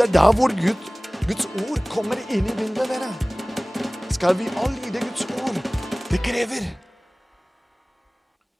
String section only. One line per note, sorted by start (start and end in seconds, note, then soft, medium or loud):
0.00 0.30 A3 medium
0.00 0.30 C4 medium
0.00 0.30 E4 medium
0.00 0.30 G4 medium
0.00 0.30 B4 medium
0.32 1.20 A3 medium
0.32 1.20 D4 medium
0.32 1.20 E4 medium
0.32 1.20 F4 medium
0.32 1.20 A4 medium
1.32 1.39 A3 medium
1.32 1.39 D4 medium
1.32 1.39 E4 medium
1.32 1.39 F4 medium
1.32 1.39 A4 medium
1.40 1.74 A3 medium
1.40 1.74 D4 medium
1.40 1.74 E4 medium
1.40 1.74 F4 medium
1.40 1.74 A4 medium
1.76 2.65 A3 medium
1.76 2.65 D4 medium
1.76 2.65 E4 medium
1.76 2.65 F4 medium
1.76 2.65 A4 medium
2.76 2.83 A3 medium
2.76 2.83 D4 medium
2.76 2.83 E4 medium
2.76 2.83 F4 medium
2.76 2.83 A4 medium
2.85 3.19 A3 medium
2.85 3.19 D4 medium
2.85 3.19 E4 medium
2.85 3.19 F4 medium
2.85 3.19 A4 medium
3.20 4.09 A3 medium
3.20 4.09 D4 medium
3.20 4.09 E4 medium
3.20 4.09 F4 medium
3.20 4.09 A4 medium
4.20 4.28 A3 medium
4.20 4.28 D4 medium
4.20 4.28 E4 medium
4.20 4.28 F4 medium
4.20 4.28 A4 medium
4.29 4.63 A3 medium
4.29 4.63 D4 medium
4.29 4.63 E4 medium
4.29 4.63 F4 medium
4.29 4.63 A4 medium
4.65 5.53 A3 medium
4.65 5.53 D4 medium
4.65 5.53 E4 medium
4.65 5.53 F4 medium
4.65 5.53 A4 medium
5.65 6.08 A3 medium
5.65 6.08 D4 medium
5.65 6.08 E4 medium
5.65 6.08 F4 medium
5.65 6.08 A4 medium
6.10 6.23 A3 medium
6.10 6.23 C4 medium
6.10 6.23 E4 medium
6.10 6.23 G4 medium
6.10 6.23 B4 medium